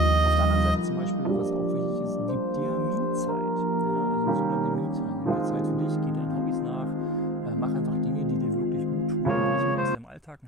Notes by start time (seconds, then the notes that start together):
Already playing: D#2 D3 D#3 F3 G3 A#3 D4 F4 G4 D#5
1.25 F3 G3 G#3 A#3 D4 G4 D5
1.30 G4
1.34 A#3
2.28 C5
3.28 A#4
4.26 D#3 G3 A#3 C#4 G4
5.25 D#3 F3 G#3 C4 F4
5.30 F4
9.25 C#3 F3 G#3 A#3 C#5
9.30 F4
9.78 C5